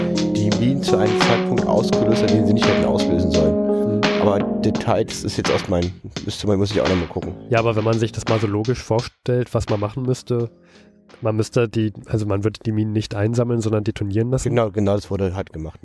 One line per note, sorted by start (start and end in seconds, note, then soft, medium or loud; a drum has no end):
0.00 0.32 F1 loud
0.00 0.53 F3 medium
0.00 0.52 G#3 medium
0.15 0.51 D#4 medium
0.15 closed hi-hat medium
0.15 shaker soft
0.18 shaker medium
0.36 shaker medium
0.52 1.11 G#1 loud
0.52 1.21 F#3 medium
0.52 kick loud
0.52 closed hi-hat loud
0.52 shaker medium
0.87 1.93 F#4 medium
0.87 shaker medium
1.06 snare soft
1.06 shaker medium
1.21 1.93 F#3 medium
1.21 snare loud
1.21 clap medium
1.21 closed hi-hat medium
1.21 shaker medium
1.57 1.87 A1 medium
1.57 1.91 G#3 medium
1.57 kick medium
1.57 shaker soft
1.57 shaker medium
1.77 shaker soft
1.92 3.14 A#1 loud
1.92 2.62 G#3 medium
1.92 kick loud
1.92 closed hi-hat medium
2.12 snare soft
2.27 3.69 A#3 medium
2.27 closed hi-hat medium
2.63 3.33 G#3 medium
2.63 snare loud
2.63 clap medium
2.63 closed hi-hat medium
2.99 4.40 C#4 medium
2.99 closed hi-hat medium
3.34 4.03 G#3 medium
3.34 closed hi-hat loud
3.69 4.75 G#4 medium
4.04 4.75 G#3 medium
4.04 snare loud
4.04 clap medium
4.04 closed hi-hat medium
4.40 4.69 E1 medium
4.40 4.75 A#3 medium
4.40 kick medium
4.75 5.96 F1 loud
4.75 kick loud
4.75 closed hi-hat medium
5.10 closed hi-hat medium
5.45 snare loud
5.45 clap medium
5.45 closed hi-hat medium
5.82 closed hi-hat medium
6.16 kick loud
6.16 closed hi-hat loud
6.71 snare soft
6.86 snare loud
6.86 clap medium
6.86 closed hi-hat medium
7.22 7.52 A1 medium
7.22 kick medium
7.57 8.79 A#1 loud
7.57 kick loud
7.57 closed hi-hat medium
7.77 snare soft
7.93 closed hi-hat medium
8.28 snare loud
8.28 clap medium
8.28 closed hi-hat medium
8.65 closed hi-hat medium
8.99 closed hi-hat medium
9.69 snare loud
9.69 clap medium
9.69 closed hi-hat medium
10.05 10.34 E1 medium
10.05 kick medium
10.39 11.61 F1 loud
10.39 11.08 F3 medium
10.39 kick loud
10.39 closed hi-hat medium
10.75 12.16 G#3 medium
10.75 closed hi-hat medium
11.09 11.80 F3 medium
11.09 snare loud
11.09 clap medium
11.09 closed hi-hat medium
11.45 12.86 D#4 medium
11.45 closed hi-hat medium
11.81 12.51 F3 medium
11.81 kick medium
11.81 closed hi-hat medium
12.00 kick soft
12.17 13.22 F4 medium
12.35 kick medium
12.51 13.22 F3 medium
12.51 kick medium
12.51 closed hi-hat medium
12.87 13.16 E1 medium
12.87 13.22 G#3 medium
12.87 kick medium
13.06 snare medium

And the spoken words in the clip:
die Minen zu einem Zeitpunkt ausgelöst, an den sie nicht hätten auslösen sollen. Hm. Aber Details ist jetzt aus meinen, müsste man, muss ich auch nochmal gucken. Ja, aber wenn man sich das mal so logisch vorstellt, was man machen müsste, man müsste die, also man würde die Minen nicht einsammeln, sondern detonieren lassen. Genau, genau, das wurde halt gemacht.